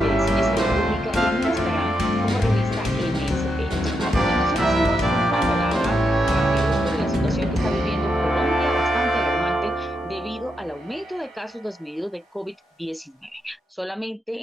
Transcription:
Already playing: G1 A2 C#3 G3 A3 A#3 C#4 E4 G4 A#4 E5
0.27 A#1 A2 G3 A#3 C#4, kick, hi-hat pedal, ride
0.56 F3 A3 C4 D4 F4 C5, snare, ride
0.70 D2 D3 A3 C4 F4
0.99 muted upright bass stroke
1.13 E2 D3 A3 C4 D4 F4 A4 C5 F5, kick, hi-hat pedal, ride
1.42 C4 E4 F4 A4 E5, ride
1.54 F2 D3 F3 A3 D4 C#5, kick, ride
1.58 C4 F4 A4 D5
1.99 G2 D3 A3 C4 F4, kick, hi-hat pedal, ride
2.28 snare, ride
2.42 A2 D#3 G3 C4 D#4 G4, kick, ride
2.71 snare
2.85 C2 A2 G3 C4 D#4, kick, hi-hat pedal, ride
3.00 snare
3.14 snare
3.27 D2 D3 D#3 F#3 C4 D4 D#4 F#4, kick, ride
3.70 D#2 D3 F#3 C4 D#4, snare, hi-hat pedal
3.85 snare
4.00 F#3 A3 C4 D#4 F#4 C5, snare
4.12 D2 G2 F3 G3 A#3 C4 D4 F4 G4 A#4 D5, kick, crash
4.56 C2 G2 F3 A#3 D4 E4 G4 A#4 E5, kick, snare, hi-hat pedal, ride
4.85 muted upright bass stroke, kick, ride
4.98 A#1 G2 F3 A#3 D4, kick, ride
5.02 A#3 F4 G4 D5
5.28 F3 A#3 D4 F4 D5
5.32 G4
5.40 D2 G2 F3 A#3 D4, kick, hi-hat pedal, ride
5.71 A3 C4 C#4 D4 E4 F4 G4 C5, snare, ride
5.84 A1 A2 E3 G3 A3 C#4 E4 G4 C#5, kick, ride
6.27 C#2 A2 G3 C#4 E4, kick, hi-hat pedal, ride
6.57 snare, ride
6.71 E2 A2 G3 C#4 E4, snare
6.85 snare
6.98 A3 C#4 E4 G4, high tom
7.13 C#2 A2 G3 C#4 E4, hi-hat pedal, high tom
7.28 A1, high tom
7.42 G1, high tom
7.50 D2 D3
7.56 D2 D3 F3 A3 C4 F4 A4 D5, kick, crash
7.61 C4 F4
7.85 cymbal swell
8.00 G4
8.07 C5
8.16 E5
8.35 C6
8.45 E6
8.57 G6

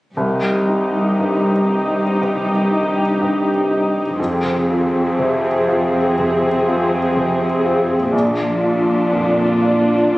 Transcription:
0.16 C2 C3 D#4 G4
0.42 G3
0.68 C4 D#4
0.93 D#4
1.19 G2 G4
1.45 C5
1.71 D#4 G4
1.95 C4
2.21 G2 C3
2.46 G3
2.70 C4 D#4
2.95 D#4
3.18 G2 G4
3.43 C5
3.67 D#4 G4
3.93 C4
4.18 F2 C4 G#4
4.42 C3
4.67 C4 F4
4.92 F4
5.17 C3 G#4
5.42 C5
5.67 F4 G#4
5.91 C4
6.16 F2 C3
6.41 C3
6.65 C4 F4
6.91 F4
7.15 C3 G#4
7.40 C5
7.65 F4 G#4
7.90 C4
8.12 A#1 A#2 D4 F4
8.40 F3
8.63 D4 F4
8.89 F4
9.12 F2 A#4
9.39 D5
9.62 F4 A#4
9.90 D4
10.12 F2 A#2

